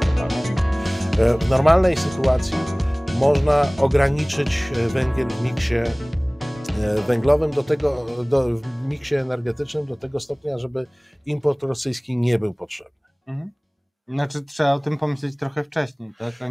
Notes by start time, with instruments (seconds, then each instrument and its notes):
Already playing: tine electric piano B3 D4 E4 A4 C#5
0.02 fingered electric bass B1, kick, snare, closed hi-hat, cabasa
0.17 clean electric guitar B3, closed hi-hat, cabasa
0.30 fingered electric bass B2, clean electric guitar B3, open hi-hat
0.44 fingered electric bass B2, clean electric guitar A3, closed hi-hat, high conga, cabasa
0.57 fingered electric bass F#1, tine electric piano A#3 E4 F#4 C#5, kick, closed hi-hat, cabasa
0.72 closed hi-hat, high conga, cabasa
0.85 fingered electric bass F#2, clean electric guitar F#3, open hi-hat
1.00 fingered electric bass F#2, clean electric guitar F#2, high conga, cabasa
1.13 fingered electric bass F#1, kick, snare, closed hi-hat, cabasa
1.28 closed hi-hat, cabasa
1.41 fingered electric bass F#2, clean electric guitar F#3, kick, open hi-hat, low conga
1.55 fingered electric bass F#2, clean electric guitar E3, closed hi-hat, muted conga, cabasa
1.69 fingered electric bass F#1, kick, closed hi-hat, cabasa
1.83 closed hi-hat, muted conga, cabasa
1.96 fingered electric bass F#2, clean electric guitar F#3, tine electric piano A#3 E4 F#4 C#5, open hi-hat, low conga
2.11 clean electric guitar F#2, muted fingered electric bass stroke, closed hi-hat, cabasa
2.24 fingered electric bass F#1, kick, snare, closed hi-hat, cabasa
2.39 clean electric guitar F#3, closed hi-hat, cabasa
2.52 fingered electric bass F#2, clean electric guitar F#3, tine electric piano A#3 E4 F#4 G4 C#5, open hi-hat, muted conga
2.66 fingered electric bass F#2, clean electric guitar E3, closed hi-hat, cabasa
2.79 fingered electric bass F#1, tine electric piano A#3 E4 F#4 C#5, kick, closed hi-hat, cabasa
2.94 closed hi-hat, cabasa
3.08 fingered electric bass F#2, clean electric guitar F#3, open hi-hat, low conga
3.22 fingered electric bass F#2, clean electric guitar F#2, closed hi-hat, high conga, cabasa
3.35 fingered electric bass F#1, kick, snare, closed hi-hat, cabasa
3.50 snare, closed hi-hat, cabasa
3.63 fingered electric bass F#2, clean electric guitar F#3, open hi-hat, low conga
3.78 fingered electric bass F#2, clean electric guitar E3, closed hi-hat, muted conga, cabasa
3.91 fingered electric bass F#1, kick, closed hi-hat, cabasa
4.05 closed hi-hat, high conga, cabasa
4.18 fingered electric bass F#2, clean electric guitar F#3, open hi-hat, low conga
4.33 clean electric guitar F#2, tine electric piano A#3 E4 F#4 G4 C#5, muted fingered electric bass stroke, closed hi-hat, cabasa
4.46 fingered electric bass F#1, tine electric piano A#3 E4 F#4 C#5, kick, snare, closed hi-hat, cabasa
4.61 clean electric guitar F#3, closed hi-hat, cabasa
4.74 fingered electric bass F#2, clean electric guitar F#3, open hi-hat
4.89 fingered electric bass F#2, clean electric guitar E3, closed hi-hat, high conga, cabasa
5.01 fingered electric bass B1, tine electric piano B3 D4 E4 A4 C#5, kick
5.17 high conga
5.30 fingered electric bass B2, clean electric guitar B3, open hi-hat
5.44 fingered electric bass B2, clean electric guitar B2, high conga
5.57 fingered electric bass B1, kick, snare
5.85 fingered electric bass B2, clean electric guitar B3, kick, open hi-hat, low conga
6.00 fingered electric bass B2, clean electric guitar A3
6.13 fingered electric bass B1, kick
6.41 fingered electric bass B2, tine electric piano B3 D4 E4 A4 C#5, clean electric guitar B3, open hi-hat, low conga
6.55 clean electric guitar B2, muted fingered electric bass stroke
6.69 fingered electric bass B1, kick, snare
6.83 clean electric guitar B3
6.96 fingered electric bass B2, tine electric piano B3 D4 E4 A4 C#5, clean electric guitar B3, open hi-hat
7.11 fingered electric bass B2, clean electric guitar A3
7.24 fingered electric bass B1, tine electric piano B3 D4 E4 A4 C#5, kick
7.52 fingered electric bass B2, clean electric guitar B3, open hi-hat
7.66 fingered electric bass B2, clean electric guitar B2, high conga
7.80 fingered electric bass B1, kick, snare
7.94 snare
8.08 fingered electric bass B2, clean electric guitar B3, open hi-hat, low conga
8.22 fingered electric bass B2, clean electric guitar A3
8.35 fingered electric bass B1, kick
8.50 high conga
8.62 fingered electric bass B2, tine electric piano B3 D4 E4 A4 C#5, clean electric guitar B3, open hi-hat, low conga
8.78 clean electric guitar B2, muted fingered electric bass stroke
8.91 fingered electric bass B1, kick, snare
9.06 clean electric guitar B3
9.19 fingered electric bass B2, clean electric guitar B3, open hi-hat
9.33 fingered electric bass B2, clean electric guitar A3, high conga
9.46 fingered electric bass F#1, tine electric piano A#3 E4 F#4 C#5, kick
9.61 high conga
9.74 fingered electric bass F#2, clean electric guitar F#3, open hi-hat
9.89 fingered electric bass F#2, clean electric guitar F#2, high conga
10.02 fingered electric bass F#1, kick, snare
10.29 fingered electric bass F#2, clean electric guitar F#3, kick, open hi-hat, low conga
10.44 fingered electric bass F#2, clean electric guitar E3
10.58 fingered electric bass F#1, kick
10.85 fingered electric bass F#2, clean electric guitar F#3, tine electric piano A#3 E4 F#4 C#5, open hi-hat, low conga
11.00 clean electric guitar F#2
11.13 fingered electric bass F#1, kick, snare
11.28 clean electric guitar F#3
11.41 fingered electric bass F#2, clean electric guitar F#3, tine electric piano A#3 E4 F#4 G4 C#5, open hi-hat
11.55 fingered electric bass F#2, clean electric guitar E3
11.67 fingered electric bass F#1, tine electric piano A#3 E4 F#4 C#5, kick
11.83 high conga
11.96 fingered electric bass F#2, clean electric guitar F#3, open hi-hat, low conga
12.11 fingered electric bass F#2, clean electric guitar F#2, high conga
12.24 fingered electric bass F#1, kick, snare
12.39 snare
12.52 fingered electric bass F#2, clean electric guitar F#3, kick, open hi-hat, low conga
12.66 fingered electric bass F#2, clean electric guitar E3
12.80 fingered electric bass F#1, kick
12.94 high conga
13.07 fingered electric bass F#2, clean electric guitar C#4, open hi-hat, low conga
13.21 tine electric piano A#3 E4 F#4 G4 C#5, clean electric guitar F#4
13.35 fingered electric bass F#1, tine electric piano G3 A#3 E4 F#4 C#5, clean electric guitar A#3, kick, snare
13.50 clean electric guitar C#4
13.63 fingered electric bass F#2, clean electric guitar F#3, open hi-hat
13.77 fingered electric bass F#2, clean electric guitar F#3, high conga